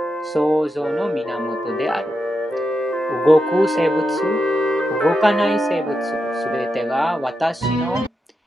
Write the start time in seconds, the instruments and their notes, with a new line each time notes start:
Already playing: bassoon F3, clarinet F4, flute C5
0.80 bassoon A#2, clarinet A#4, flute D5
1.23 bassoon A2, clarinet F4, flute D5
1.65 bassoon G2, clarinet G4, flute D5
1.89 clarinet A4
2.08 bassoon A#2, clarinet A#4, flute D5
2.49 bassoon C3, clarinet G4, flute C5
2.93 clarinet F4
3.33 clarinet D#4, flute C5
3.75 bassoon D3
4.16 bassoon D#3, clarinet G4, flute C5
4.80 clarinet C5
4.99 bassoon F3, clarinet A4, flute D#5
5.12 clarinet G4
5.21 clarinet F4
5.43 clarinet D4
5.76 clarinet C4
5.85 bassoon A#2, clarinet A#3, flute D5
7.62 double bass section B1, cello section B2, viola section B3, violin section B3 B5
7.94 cello section C3, violin section C4 C6, viola section C4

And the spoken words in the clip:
創造の源である。動く生物、動かない生物、すべてが私の